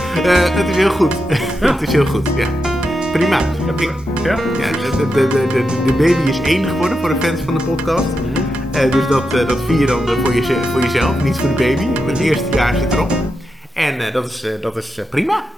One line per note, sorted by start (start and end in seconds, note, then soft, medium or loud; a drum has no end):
0.00 0.31 D#2 medium
0.00 0.14 C4 loud
0.16 0.43 F#3 medium
0.16 0.43 A#3 medium
0.16 0.43 C4 medium
0.16 1.65 D#4 loud
0.16 high conga soft
0.16 high timbale medium
0.16 maracas soft
0.35 1.25 D#2 loud
0.35 high conga soft
0.35 high timbale medium
0.35 low timbale medium
0.35 maracas medium
0.54 0.73 F#3 medium
0.54 0.74 A#3 medium
0.54 0.74 C4 medium
0.54 high conga medium
0.54 maracas soft
0.73 high conga soft
0.73 high timbale medium
0.73 maracas medium
0.93 high conga soft
0.93 maracas soft
1.02 1.29 F#3 medium
1.02 1.29 C#4 medium
1.02 1.29 F4 medium
1.11 high conga medium
1.11 high timbale loud
1.11 low timbale medium
1.11 maracas medium
1.31 1.84 G#1 medium
1.31 high conga soft
1.31 maracas soft
1.40 1.50 F#3 medium
1.40 1.50 C#4 medium
1.40 1.50 F4 medium
1.49 high conga soft
1.49 high timbale medium
1.49 maracas medium
1.68 high conga soft
1.68 high timbale medium
1.68 maracas soft
1.87 2.78 C#2 medium
1.87 2.15 F#3 medium
1.87 2.15 A#3 medium
1.87 2.15 C4 medium
1.87 high conga medium
1.87 low timbale medium
1.87 maracas medium
2.07 high conga medium
2.07 high timbale medium
2.07 maracas soft
2.26 2.60 F3 medium
2.26 2.60 B3 medium
2.26 2.60 D#4 loud
2.26 high conga soft
2.26 high timbale medium
2.26 maracas medium
2.45 high conga soft
2.45 high timbale medium
2.45 maracas soft
2.64 2.85 F4 loud
2.64 high conga medium
2.64 low timbale medium
2.64 maracas medium
2.74 3.07 F3 medium
2.74 3.07 B3 medium
2.74 3.08 F4 medium
2.83 3.37 F2 medium
2.83 3.21 D#4 loud
2.83 high conga soft
2.83 low conga medium
2.83 high timbale medium
2.83 maracas soft
3.02 high conga soft
3.02 maracas medium
3.21 3.49 F3 medium
3.21 3.49 B3 medium
3.21 3.54 D#4 loud
3.21 3.49 D#4 medium
3.21 high conga soft
3.21 high timbale medium
3.21 maracas soft
3.40 4.30 D2 medium
3.40 high conga soft
3.40 high timbale medium
3.40 low timbale medium
3.40 maracas medium
3.53 3.62 A#3 medium
3.59 3.79 F3 medium
3.59 3.79 B3 medium
3.59 3.98 B3 medium
3.59 3.79 D#4 medium
3.59 high conga medium
3.59 maracas soft
3.78 high conga soft
3.78 high timbale medium
3.78 maracas medium
3.98 high conga soft
3.98 maracas soft
4.07 4.34 F3 medium
4.07 4.34 G#3 medium
4.07 4.34 B3 medium
4.17 4.27 G#3 medium
4.17 high conga medium
4.17 high timbale medium
4.17 low timbale medium
4.17 maracas medium
4.36 4.89 G#2 medium
4.36 4.77 A#3 loud
4.36 high conga soft
4.36 maracas soft
4.45 4.79 F3 medium
4.45 4.79 G#3 medium
4.45 4.79 B3 medium
4.55 high conga soft
4.55 high timbale medium
4.55 maracas medium
4.74 5.13 B3 medium
4.74 high conga soft
4.74 high timbale medium
4.74 maracas soft
4.92 5.82 G#2 medium
4.92 5.19 F3 medium
4.92 5.20 G#3 medium
4.92 5.20 B3 medium
4.92 high conga medium
4.92 low timbale medium
4.92 maracas medium
5.11 5.34 C#4 loud
5.11 high conga medium
5.11 high timbale medium
5.11 maracas soft
5.30 5.64 F#3 medium
5.30 5.64 A#3 medium
5.30 5.65 C4 medium
5.30 6.08 C4 medium
5.30 high conga soft
5.30 high timbale medium
5.30 maracas medium
5.50 high conga soft
5.50 high timbale medium
5.50 maracas soft
5.68 high conga medium
5.68 low timbale medium
5.68 maracas medium
5.78 6.12 F#3 medium
5.78 6.12 A#3 medium
5.78 6.12 C4 medium
5.88 6.41 C2 medium
5.88 high conga soft
5.88 low conga medium
5.88 high timbale medium
5.88 maracas soft
6.07 6.29 C4 loud
6.07 high conga soft
6.07 maracas medium
6.26 6.53 F#3 medium
6.26 6.53 A#3 medium
6.26 6.53 C4 medium
6.26 7.79 D#4 loud
6.26 high conga soft
6.26 high timbale medium
6.26 maracas soft
6.45 7.34 F2 medium
6.45 high conga soft
6.45 high timbale medium
6.45 low timbale medium
6.45 maracas medium
6.63 6.83 F#3 medium
6.63 6.83 A#3 medium
6.63 6.83 C4 medium
6.63 high conga medium
6.63 maracas soft
6.83 high conga soft
6.83 high timbale medium
6.83 maracas medium
7.03 high conga soft
7.03 maracas soft
7.11 7.38 D#3 medium
7.11 7.38 A3 medium
7.11 7.38 C4 loud
7.21 high conga medium
7.21 high timbale medium
7.21 low timbale medium
7.21 maracas medium
7.40 7.93 C2 medium
7.40 high conga soft
7.40 maracas soft
7.49 7.83 D#3 medium
7.49 7.83 A3 medium
7.49 7.83 C4 medium
7.59 high conga soft
7.59 high timbale medium
7.59 maracas medium
7.79 high conga soft
7.79 high timbale medium
7.79 maracas soft
7.97 8.86 A#1 medium
7.97 8.24 D#3 medium
7.97 8.24 A3 medium
7.97 8.24 C4 loud
7.97 high conga medium
7.97 low timbale medium
7.97 maracas medium
8.17 high conga medium
8.17 high timbale medium
8.17 maracas soft
8.35 8.68 C#3 medium
8.35 8.69 G#3 medium
8.35 8.69 C4 medium
8.35 high conga soft
8.35 high timbale medium
8.35 maracas medium
8.55 high conga soft
8.55 high timbale medium
8.55 maracas soft
8.74 8.83 C4 medium
8.74 high conga loud
8.74 low timbale medium
8.74 maracas medium
8.83 9.16 C#3 medium
8.83 9.16 G#3 medium
8.83 9.17 C4 medium
8.92 9.45 F2 medium
8.92 9.33 C#4 loud
8.92 high conga soft
8.92 low conga medium
8.92 high timbale medium
8.92 maracas soft
9.12 high conga soft
9.12 low conga medium
9.12 maracas medium
9.30 9.57 C#3 medium
9.30 9.57 G#3 medium
9.30 9.57 C4 medium
9.30 9.52 F4 medium
9.30 high conga soft
9.30 high timbale medium
9.30 maracas soft
9.49 10.39 A#1 medium
9.49 9.70 F#4 medium
9.49 high conga soft
9.49 high timbale medium
9.49 low timbale medium
9.49 maracas medium
9.68 10.02 C#3 medium
9.68 10.02 G#3 medium
9.68 10.02 C4 medium
9.68 10.06 G#4 loud
9.68 high conga medium
9.68 maracas soft
9.88 high timbale medium
9.88 maracas medium
10.06 10.46 F#4 loud
10.06 high conga soft
10.06 maracas soft
10.16 10.43 C#3 medium
10.16 10.43 G#3 medium
10.16 10.43 C4 medium
10.26 high conga medium
10.26 high timbale medium
10.26 low timbale medium
10.26 maracas medium
10.45 10.98 F2 medium
10.45 10.82 F4 loud
10.45 high conga soft
10.45 maracas soft
10.54 10.87 C#3 medium
10.54 10.88 G#3 medium
10.54 10.88 C4 medium
10.63 high conga soft
10.63 high timbale medium
10.63 maracas medium
10.82 11.22 F4 medium
10.82 high conga soft
10.82 high timbale loud
10.82 maracas soft
11.01 11.91 D#2 loud
11.01 11.28 C#3 medium
11.01 11.28 G#3 medium
11.01 11.28 C4 medium
11.01 high conga medium
11.01 low timbale medium
11.01 maracas medium
11.20 11.39 C#4 medium
11.20 high conga medium
11.20 high timbale medium
11.20 maracas soft
11.39 11.73 F3 medium
11.39 11.73 G3 medium
11.39 11.73 C#4 medium
11.39 11.57 D#4 medium
11.39 high conga soft
11.39 high timbale medium
11.39 maracas medium
11.58 11.76 D#4 medium
11.58 high conga soft
11.58 high timbale medium
11.58 maracas soft
11.77 12.50 D#4 medium
11.77 high conga loud
11.77 low timbale medium
11.77 maracas medium
11.87 12.20 F3 medium
11.87 12.20 G3 medium
11.87 12.20 A#3 medium
11.96 12.50 A#1 medium
11.96 high conga soft
11.96 low conga medium
11.96 high timbale loud
11.96 maracas soft
12.15 high conga soft
12.15 low conga medium
12.15 maracas medium
12.34 12.61 F3 medium
12.34 12.61 G3 medium
12.34 12.62 C#4 medium
12.34 high conga soft
12.34 high timbale medium
12.34 maracas soft
12.53 12.89 G#1 loud
12.53 high conga soft
12.53 high timbale medium
12.53 low timbale medium
12.53 maracas medium
12.72 12.91 F3 medium
12.72 12.92 G3 medium
12.72 12.92 C#4 medium
12.72 high conga medium
12.72 maracas soft
12.91 13.06 G#1 medium
12.91 13.04 F#3 medium
12.91 13.04 G#3 medium
12.91 13.04 C4 medium
12.91 13.01 D#4 medium
12.91 high conga loud
12.91 high timbale medium
12.91 maracas medium
13.10 13.25 G#1 loud
13.10 13.23 F#3 medium
13.10 13.23 G#3 medium
13.10 13.23 C4 medium
13.10 13.20 D#4 medium
13.10 high conga loud
13.10 high timbale loud
13.10 maracas loud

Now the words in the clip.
eh, het is heel goed. het is heel goed, ja. Prima. Hebben Ik- we- ja? Ja, de, de, de, baby is één geworden voor de fans van de podcast. Mhm. Eh, dus dat, eh, dat vier je dan voor, je, voor jezelf, niet voor de baby. Het Mhm. eerste jaar zit erop. En dat is, dat is prima.